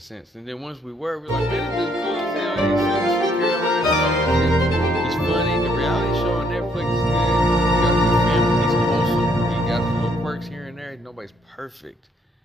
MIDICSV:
0, 0, Header, 1, 12, 480
1, 0, Start_track
1, 0, Key_signature, -2, "major"
1, 0, Tempo, 427046
1, 1451, Time_signature, 3, 2, 24, 8
1, 5295, Tempo, 500417
1, 6735, Tempo, 523560
1, 11710, End_track
2, 0, Start_track
2, 0, Title_t, "Flute section"
2, 0, Program_c, 0, 73
2, 1451, Note_on_c, 0, 82, 44
2, 1505, Note_off_c, 0, 82, 0
2, 1573, Note_on_c, 0, 81, 38
2, 1689, Note_on_c, 0, 79, 47
2, 1690, Note_off_c, 0, 81, 0
2, 1929, Note_on_c, 0, 77, 54
2, 1932, Note_off_c, 0, 79, 0
2, 2152, Note_off_c, 0, 77, 0
2, 2166, Note_on_c, 0, 77, 38
2, 2222, Note_off_c, 0, 77, 0
2, 2280, Note_on_c, 0, 79, 45
2, 2337, Note_off_c, 0, 79, 0
2, 2402, Note_on_c, 0, 77, 54
2, 2469, Note_off_c, 0, 77, 0
2, 2653, Note_on_c, 0, 75, 52
2, 2884, Note_on_c, 0, 74, 58
2, 2887, Note_off_c, 0, 75, 0
2, 3126, Note_off_c, 0, 74, 0
2, 3129, Note_on_c, 0, 79, 58
2, 3361, Note_off_c, 0, 79, 0
2, 3362, Note_on_c, 0, 77, 65
2, 3596, Note_on_c, 0, 79, 51
2, 3601, Note_off_c, 0, 77, 0
2, 3664, Note_off_c, 0, 79, 0
2, 3836, Note_on_c, 0, 81, 70
2, 3903, Note_off_c, 0, 81, 0
2, 4076, Note_on_c, 0, 82, 66
2, 4305, Note_off_c, 0, 82, 0
2, 4308, Note_on_c, 0, 87, 73
2, 4428, Note_off_c, 0, 87, 0
2, 4433, Note_on_c, 0, 86, 59
2, 4486, Note_off_c, 0, 86, 0
2, 4546, Note_on_c, 0, 84, 70
2, 4787, Note_off_c, 0, 84, 0
2, 4795, Note_on_c, 0, 82, 78
2, 5035, Note_off_c, 0, 82, 0
2, 5049, Note_on_c, 0, 82, 57
2, 5168, Note_off_c, 0, 82, 0
2, 5168, Note_on_c, 0, 84, 60
2, 5292, Note_off_c, 0, 84, 0
2, 5299, Note_on_c, 0, 81, 60
2, 5347, Note_off_c, 0, 81, 0
2, 5412, Note_on_c, 0, 79, 53
2, 5513, Note_on_c, 0, 81, 58
2, 5519, Note_off_c, 0, 79, 0
2, 5743, Note_off_c, 0, 81, 0
2, 5755, Note_on_c, 0, 81, 55
2, 6228, Note_off_c, 0, 81, 0
2, 6235, Note_on_c, 0, 82, 45
2, 6979, Note_off_c, 0, 82, 0
2, 7225, Note_on_c, 0, 82, 66
2, 10251, Note_off_c, 0, 82, 0
2, 11710, End_track
3, 0, Start_track
3, 0, Title_t, "Violin section"
3, 0, Program_c, 1, 48
3, 1458, Note_on_c, 1, 82, 61
3, 1566, Note_off_c, 1, 82, 0
3, 1567, Note_on_c, 1, 81, 45
3, 1680, Note_on_c, 1, 79, 51
3, 1687, Note_off_c, 1, 81, 0
3, 1922, Note_off_c, 1, 79, 0
3, 1922, Note_on_c, 1, 77, 53
3, 2149, Note_off_c, 1, 77, 0
3, 2163, Note_on_c, 1, 77, 51
3, 2276, Note_on_c, 1, 79, 49
3, 2286, Note_off_c, 1, 77, 0
3, 2403, Note_on_c, 1, 77, 54
3, 2404, Note_off_c, 1, 79, 0
3, 2493, Note_off_c, 1, 77, 0
3, 2641, Note_on_c, 1, 75, 53
3, 2731, Note_off_c, 1, 75, 0
3, 2885, Note_on_c, 1, 74, 72
3, 2975, Note_off_c, 1, 74, 0
3, 3124, Note_on_c, 1, 79, 64
3, 3352, Note_on_c, 1, 77, 71
3, 3359, Note_off_c, 1, 79, 0
3, 3595, Note_off_c, 1, 77, 0
3, 3602, Note_on_c, 1, 79, 77
3, 3692, Note_off_c, 1, 79, 0
3, 3835, Note_on_c, 1, 81, 78
3, 4066, Note_on_c, 1, 82, 74
3, 4067, Note_off_c, 1, 81, 0
3, 4301, Note_off_c, 1, 82, 0
3, 4314, Note_on_c, 1, 87, 95
3, 4429, Note_off_c, 1, 87, 0
3, 4438, Note_on_c, 1, 86, 64
3, 4547, Note_on_c, 1, 84, 79
3, 4554, Note_off_c, 1, 86, 0
3, 4793, Note_off_c, 1, 84, 0
3, 4809, Note_on_c, 1, 82, 73
3, 5034, Note_off_c, 1, 82, 0
3, 5048, Note_on_c, 1, 82, 61
3, 5168, Note_off_c, 1, 82, 0
3, 5170, Note_on_c, 1, 84, 73
3, 5221, Note_off_c, 1, 84, 0
3, 5298, Note_on_c, 1, 81, 64
3, 5341, Note_off_c, 1, 81, 0
3, 5413, Note_on_c, 1, 79, 57
3, 5456, Note_off_c, 1, 79, 0
3, 5519, Note_on_c, 1, 81, 66
3, 5596, Note_off_c, 1, 81, 0
3, 5752, Note_on_c, 1, 81, 67
3, 6227, Note_off_c, 1, 81, 0
3, 6237, Note_on_c, 1, 82, 52
3, 6980, Note_off_c, 1, 82, 0
3, 7220, Note_on_c, 1, 82, 79
3, 10246, Note_off_c, 1, 82, 0
3, 11710, End_track
4, 0, Start_track
4, 0, Title_t, "Oboe"
4, 0, Program_c, 2, 68
4, 1453, Note_on_c, 2, 70, 40
4, 2413, Note_on_c, 2, 69, 45
4, 2430, Note_off_c, 2, 70, 0
4, 3833, Note_off_c, 2, 69, 0
4, 3839, Note_on_c, 2, 67, 59
4, 4300, Note_off_c, 2, 67, 0
4, 4316, Note_on_c, 2, 70, 57
4, 4804, Note_on_c, 2, 72, 57
4, 4820, Note_off_c, 2, 70, 0
4, 5299, Note_off_c, 2, 72, 0
4, 5303, Note_on_c, 2, 72, 53
4, 5749, Note_on_c, 2, 74, 44
4, 5763, Note_off_c, 2, 72, 0
4, 6223, Note_off_c, 2, 74, 0
4, 6229, Note_on_c, 2, 74, 46
4, 6961, Note_off_c, 2, 74, 0
4, 7221, Note_on_c, 2, 74, 68
4, 10247, Note_off_c, 2, 74, 0
4, 11710, End_track
5, 0, Start_track
5, 0, Title_t, "Viola section"
5, 0, Program_c, 3, 48
5, 1446, Note_on_c, 3, 70, 42
5, 1495, Note_off_c, 3, 70, 0
5, 1572, Note_on_c, 3, 69, 43
5, 1690, Note_off_c, 3, 69, 0
5, 1690, Note_on_c, 3, 67, 43
5, 1780, Note_off_c, 3, 67, 0
5, 1935, Note_on_c, 3, 65, 46
5, 2162, Note_off_c, 3, 65, 0
5, 2176, Note_on_c, 3, 65, 42
5, 2293, Note_off_c, 3, 65, 0
5, 2298, Note_on_c, 3, 67, 43
5, 2413, Note_off_c, 3, 67, 0
5, 2416, Note_on_c, 3, 65, 56
5, 2654, Note_off_c, 3, 65, 0
5, 2654, Note_on_c, 3, 63, 50
5, 2888, Note_off_c, 3, 63, 0
5, 2896, Note_on_c, 3, 62, 62
5, 3127, Note_off_c, 3, 62, 0
5, 3130, Note_on_c, 3, 67, 57
5, 3366, Note_off_c, 3, 67, 0
5, 3366, Note_on_c, 3, 65, 62
5, 3598, Note_off_c, 3, 65, 0
5, 3605, Note_on_c, 3, 67, 66
5, 3695, Note_off_c, 3, 67, 0
5, 3842, Note_on_c, 3, 69, 68
5, 3932, Note_off_c, 3, 69, 0
5, 4072, Note_on_c, 3, 70, 77
5, 4162, Note_off_c, 3, 70, 0
5, 4317, Note_on_c, 3, 75, 73
5, 4363, Note_off_c, 3, 75, 0
5, 4436, Note_on_c, 3, 74, 68
5, 4548, Note_on_c, 3, 72, 68
5, 4550, Note_off_c, 3, 74, 0
5, 4793, Note_off_c, 3, 72, 0
5, 4794, Note_on_c, 3, 70, 68
5, 5028, Note_off_c, 3, 70, 0
5, 5041, Note_on_c, 3, 70, 66
5, 5165, Note_off_c, 3, 70, 0
5, 5166, Note_on_c, 3, 72, 55
5, 5217, Note_off_c, 3, 72, 0
5, 5296, Note_on_c, 3, 69, 65
5, 5403, Note_off_c, 3, 69, 0
5, 5406, Note_on_c, 3, 67, 54
5, 5519, Note_off_c, 3, 67, 0
5, 5525, Note_on_c, 3, 69, 59
5, 5739, Note_off_c, 3, 69, 0
5, 5750, Note_on_c, 3, 69, 56
5, 6226, Note_off_c, 3, 69, 0
5, 6236, Note_on_c, 3, 70, 44
5, 6979, Note_off_c, 3, 70, 0
5, 7222, Note_on_c, 3, 70, 59
5, 10249, Note_off_c, 3, 70, 0
5, 11710, End_track
6, 0, Start_track
6, 0, Title_t, "Violin section"
6, 0, Program_c, 4, 48
6, 1444, Note_on_c, 4, 70, 51
6, 1494, Note_off_c, 4, 70, 0
6, 1557, Note_on_c, 4, 69, 45
6, 1608, Note_off_c, 4, 69, 0
6, 1678, Note_on_c, 4, 67, 41
6, 1768, Note_off_c, 4, 67, 0
6, 1922, Note_on_c, 4, 65, 44
6, 2153, Note_off_c, 4, 65, 0
6, 2166, Note_on_c, 4, 65, 43
6, 2216, Note_off_c, 4, 65, 0
6, 2283, Note_on_c, 4, 67, 45
6, 2333, Note_off_c, 4, 67, 0
6, 2407, Note_on_c, 4, 65, 50
6, 2645, Note_off_c, 4, 65, 0
6, 2655, Note_on_c, 4, 63, 46
6, 2892, Note_on_c, 4, 62, 56
6, 2893, Note_off_c, 4, 63, 0
6, 2982, Note_off_c, 4, 62, 0
6, 3127, Note_on_c, 4, 67, 59
6, 3217, Note_off_c, 4, 67, 0
6, 3358, Note_on_c, 4, 65, 64
6, 3594, Note_off_c, 4, 65, 0
6, 3594, Note_on_c, 4, 67, 65
6, 3834, Note_off_c, 4, 67, 0
6, 3837, Note_on_c, 4, 69, 71
6, 4067, Note_off_c, 4, 69, 0
6, 4071, Note_on_c, 4, 70, 68
6, 4161, Note_off_c, 4, 70, 0
6, 4303, Note_on_c, 4, 75, 73
6, 4422, Note_on_c, 4, 74, 65
6, 4423, Note_off_c, 4, 75, 0
6, 4542, Note_on_c, 4, 72, 75
6, 4543, Note_off_c, 4, 74, 0
6, 4790, Note_off_c, 4, 72, 0
6, 4791, Note_on_c, 4, 70, 70
6, 4881, Note_off_c, 4, 70, 0
6, 5036, Note_on_c, 4, 70, 67
6, 5087, Note_off_c, 4, 70, 0
6, 5165, Note_on_c, 4, 72, 58
6, 5216, Note_off_c, 4, 72, 0
6, 5291, Note_on_c, 4, 69, 59
6, 5400, Note_on_c, 4, 67, 52
6, 5401, Note_off_c, 4, 69, 0
6, 5509, Note_on_c, 4, 69, 50
6, 5513, Note_off_c, 4, 67, 0
6, 5585, Note_off_c, 4, 69, 0
6, 5747, Note_on_c, 4, 69, 60
6, 6225, Note_off_c, 4, 69, 0
6, 6233, Note_on_c, 4, 70, 45
6, 6964, Note_off_c, 4, 70, 0
6, 7218, Note_on_c, 4, 82, 66
6, 10245, Note_off_c, 4, 82, 0
6, 11710, End_track
7, 0, Start_track
7, 0, Title_t, "Clarinet"
7, 0, Program_c, 5, 71
7, 1441, Note_on_c, 5, 62, 39
7, 1894, Note_off_c, 5, 62, 0
7, 1934, Note_on_c, 5, 62, 38
7, 2416, Note_on_c, 5, 65, 43
7, 2433, Note_off_c, 5, 62, 0
7, 2883, Note_off_c, 5, 65, 0
7, 2889, Note_on_c, 5, 65, 53
7, 3839, Note_on_c, 5, 62, 52
7, 3856, Note_off_c, 5, 65, 0
7, 4309, Note_off_c, 5, 62, 0
7, 4317, Note_on_c, 5, 63, 59
7, 4801, Note_on_c, 5, 60, 54
7, 4818, Note_off_c, 5, 63, 0
7, 5292, Note_off_c, 5, 60, 0
7, 5298, Note_on_c, 5, 63, 53
7, 5754, Note_on_c, 5, 62, 43
7, 5769, Note_off_c, 5, 63, 0
7, 6231, Note_off_c, 5, 62, 0
7, 6237, Note_on_c, 5, 62, 45
7, 6965, Note_off_c, 5, 62, 0
7, 7237, Note_on_c, 5, 62, 66
7, 10263, Note_off_c, 5, 62, 0
7, 11710, End_track
8, 0, Start_track
8, 0, Title_t, "French horn section"
8, 0, Program_c, 6, 60
8, 1443, Note_on_c, 6, 62, 38
8, 1444, Note_on_c, 6, 53, 40
8, 2843, Note_off_c, 6, 62, 0
8, 2889, Note_on_c, 6, 58, 53
8, 4260, Note_off_c, 6, 53, 0
8, 4279, Note_off_c, 6, 58, 0
8, 4311, Note_on_c, 6, 55, 62
8, 4311, Note_on_c, 6, 58, 56
8, 4761, Note_off_c, 6, 55, 0
8, 4761, Note_off_c, 6, 58, 0
8, 4792, Note_on_c, 6, 60, 57
8, 4793, Note_on_c, 6, 55, 55
8, 5283, Note_off_c, 6, 60, 0
8, 5284, Note_off_c, 6, 55, 0
8, 5297, Note_on_c, 6, 53, 47
8, 5300, Note_on_c, 6, 63, 48
8, 5739, Note_off_c, 6, 53, 0
8, 5751, Note_on_c, 6, 53, 43
8, 5752, Note_on_c, 6, 62, 42
8, 5755, Note_off_c, 6, 63, 0
8, 6226, Note_off_c, 6, 53, 0
8, 6237, Note_off_c, 6, 62, 0
8, 6245, Note_on_c, 6, 53, 49
8, 6247, Note_on_c, 6, 62, 43
8, 6969, Note_off_c, 6, 53, 0
8, 6970, Note_off_c, 6, 62, 0
8, 7231, Note_on_c, 6, 53, 65
8, 7235, Note_on_c, 6, 62, 66
8, 10257, Note_off_c, 6, 53, 0
8, 10261, Note_off_c, 6, 62, 0
8, 11710, End_track
9, 0, Start_track
9, 0, Title_t, "Bassoon"
9, 0, Program_c, 7, 70
9, 1444, Note_on_c, 7, 53, 36
9, 1925, Note_on_c, 7, 58, 38
9, 1942, Note_off_c, 7, 53, 0
9, 2411, Note_on_c, 7, 57, 43
9, 2428, Note_off_c, 7, 58, 0
9, 2884, Note_off_c, 7, 57, 0
9, 2890, Note_on_c, 7, 55, 49
9, 3365, Note_on_c, 7, 53, 53
9, 3382, Note_off_c, 7, 55, 0
9, 3830, Note_off_c, 7, 53, 0
9, 3837, Note_on_c, 7, 53, 53
9, 4299, Note_off_c, 7, 53, 0
9, 4303, Note_on_c, 7, 55, 55
9, 4757, Note_off_c, 7, 55, 0
9, 4792, Note_on_c, 7, 55, 59
9, 5293, Note_on_c, 7, 53, 51
9, 5308, Note_off_c, 7, 55, 0
9, 5747, Note_off_c, 7, 53, 0
9, 5753, Note_on_c, 7, 53, 47
9, 6224, Note_off_c, 7, 53, 0
9, 6230, Note_on_c, 7, 58, 53
9, 6287, Note_off_c, 7, 58, 0
9, 6357, Note_on_c, 7, 57, 45
9, 6477, Note_on_c, 7, 55, 51
9, 6491, Note_off_c, 7, 57, 0
9, 6717, Note_off_c, 7, 55, 0
9, 6723, Note_on_c, 7, 53, 52
9, 6836, Note_off_c, 7, 53, 0
9, 6972, Note_on_c, 7, 53, 45
9, 7091, Note_off_c, 7, 53, 0
9, 7097, Note_on_c, 7, 55, 45
9, 7153, Note_off_c, 7, 55, 0
9, 7219, Note_on_c, 7, 53, 68
9, 10245, Note_off_c, 7, 53, 0
9, 11710, End_track
10, 0, Start_track
10, 0, Title_t, "Timpani"
10, 0, Program_c, 8, 47
10, 5745, Note_on_c, 8, 46, 65
10, 6441, Note_off_c, 8, 46, 0
10, 7221, Note_on_c, 8, 46, 69
10, 7284, Note_off_c, 8, 46, 0
10, 7288, Note_on_c, 8, 46, 60
10, 7344, Note_off_c, 8, 46, 0
10, 7344, Note_on_c, 8, 46, 70
10, 7407, Note_off_c, 8, 46, 0
10, 7409, Note_on_c, 8, 46, 57
10, 7472, Note_off_c, 8, 46, 0
10, 7474, Note_on_c, 8, 46, 69
10, 7537, Note_off_c, 8, 46, 0
10, 7538, Note_on_c, 8, 46, 59
10, 7601, Note_off_c, 8, 46, 0
10, 7604, Note_on_c, 8, 46, 62
10, 7667, Note_off_c, 8, 46, 0
10, 7667, Note_on_c, 8, 46, 60
10, 7726, Note_off_c, 8, 46, 0
10, 7726, Note_on_c, 8, 46, 62
10, 7789, Note_off_c, 8, 46, 0
10, 7790, Note_on_c, 8, 46, 60
10, 7853, Note_off_c, 8, 46, 0
10, 7853, Note_on_c, 8, 46, 67
10, 7913, Note_off_c, 8, 46, 0
10, 7913, Note_on_c, 8, 46, 58
10, 7975, Note_off_c, 8, 46, 0
10, 7975, Note_on_c, 8, 46, 67
10, 8037, Note_off_c, 8, 46, 0
10, 8037, Note_on_c, 8, 46, 59
10, 8100, Note_off_c, 8, 46, 0
10, 8101, Note_on_c, 8, 46, 63
10, 8162, Note_off_c, 8, 46, 0
10, 8162, Note_on_c, 8, 46, 64
10, 8223, Note_off_c, 8, 46, 0
10, 8223, Note_on_c, 8, 46, 60
10, 8286, Note_off_c, 8, 46, 0
10, 8289, Note_on_c, 8, 46, 62
10, 8344, Note_off_c, 8, 46, 0
10, 8344, Note_on_c, 8, 46, 65
10, 8404, Note_off_c, 8, 46, 0
10, 8404, Note_on_c, 8, 46, 64
10, 8465, Note_off_c, 8, 46, 0
10, 8465, Note_on_c, 8, 46, 63
10, 8528, Note_off_c, 8, 46, 0
10, 8532, Note_on_c, 8, 46, 58
10, 8595, Note_off_c, 8, 46, 0
10, 8600, Note_on_c, 8, 46, 66
10, 8660, Note_off_c, 8, 46, 0
10, 8660, Note_on_c, 8, 46, 64
10, 8723, Note_off_c, 8, 46, 0
10, 8723, Note_on_c, 8, 46, 68
10, 8786, Note_off_c, 8, 46, 0
10, 8786, Note_on_c, 8, 46, 61
10, 8849, Note_off_c, 8, 46, 0
10, 8851, Note_on_c, 8, 46, 63
10, 8914, Note_off_c, 8, 46, 0
10, 8915, Note_on_c, 8, 46, 61
10, 8973, Note_off_c, 8, 46, 0
10, 8973, Note_on_c, 8, 46, 62
10, 9031, Note_off_c, 8, 46, 0
10, 9031, Note_on_c, 8, 46, 61
10, 9090, Note_off_c, 8, 46, 0
10, 9090, Note_on_c, 8, 46, 66
10, 9153, Note_off_c, 8, 46, 0
10, 9156, Note_on_c, 8, 46, 55
10, 9218, Note_off_c, 8, 46, 0
10, 9218, Note_on_c, 8, 46, 60
10, 9278, Note_off_c, 8, 46, 0
10, 9278, Note_on_c, 8, 46, 63
10, 9341, Note_off_c, 8, 46, 0
10, 9345, Note_on_c, 8, 46, 61
10, 9408, Note_off_c, 8, 46, 0
10, 9409, Note_on_c, 8, 46, 66
10, 9472, Note_off_c, 8, 46, 0
10, 9472, Note_on_c, 8, 46, 65
10, 9535, Note_off_c, 8, 46, 0
10, 9538, Note_on_c, 8, 46, 60
10, 9601, Note_off_c, 8, 46, 0
10, 9603, Note_on_c, 8, 46, 64
10, 9666, Note_off_c, 8, 46, 0
10, 9666, Note_on_c, 8, 46, 63
10, 9726, Note_off_c, 8, 46, 0
10, 9726, Note_on_c, 8, 46, 64
10, 9789, Note_off_c, 8, 46, 0
10, 9793, Note_on_c, 8, 46, 61
10, 9853, Note_off_c, 8, 46, 0
10, 9853, Note_on_c, 8, 46, 64
10, 9916, Note_off_c, 8, 46, 0
10, 9921, Note_on_c, 8, 46, 57
10, 9981, Note_off_c, 8, 46, 0
10, 9981, Note_on_c, 8, 46, 67
10, 10040, Note_off_c, 8, 46, 0
10, 10040, Note_on_c, 8, 46, 59
10, 10103, Note_off_c, 8, 46, 0
10, 10110, Note_on_c, 8, 46, 66
10, 10173, Note_off_c, 8, 46, 0
10, 10174, Note_on_c, 8, 46, 67
10, 10237, Note_off_c, 8, 46, 0
10, 11710, End_track
11, 0, Start_track
11, 0, Title_t, "Cello section"
11, 0, Program_c, 10, 48
11, 1445, Note_on_c, 10, 46, 49
11, 1828, Note_off_c, 10, 46, 0
11, 2886, Note_on_c, 10, 43, 64
11, 3264, Note_off_c, 10, 43, 0
11, 4316, Note_on_c, 10, 39, 64
11, 4764, Note_off_c, 10, 39, 0
11, 4799, Note_on_c, 10, 40, 64
11, 5297, Note_off_c, 10, 40, 0
11, 5304, Note_on_c, 10, 41, 54
11, 5755, Note_on_c, 10, 46, 47
11, 5757, Note_off_c, 10, 41, 0
11, 6974, Note_off_c, 10, 46, 0
11, 7229, Note_on_c, 10, 46, 65
11, 10256, Note_off_c, 10, 46, 0
11, 11710, End_track
12, 0, Start_track
12, 0, Title_t, "Double bass section"
12, 0, Program_c, 11, 48
12, 1440, Note_on_c, 11, 34, 47
12, 1826, Note_off_c, 11, 34, 0
12, 2883, Note_on_c, 11, 31, 61
12, 3262, Note_off_c, 11, 31, 0
12, 4305, Note_on_c, 11, 39, 60
12, 4758, Note_off_c, 11, 39, 0
12, 4787, Note_on_c, 11, 28, 61
12, 5291, Note_off_c, 11, 28, 0
12, 5298, Note_on_c, 11, 29, 53
12, 5754, Note_off_c, 11, 29, 0
12, 5756, Note_on_c, 11, 34, 44
12, 6974, Note_off_c, 11, 34, 0
12, 7224, Note_on_c, 11, 34, 60
12, 10250, Note_off_c, 11, 34, 0
12, 11710, End_track
0, 0, End_of_file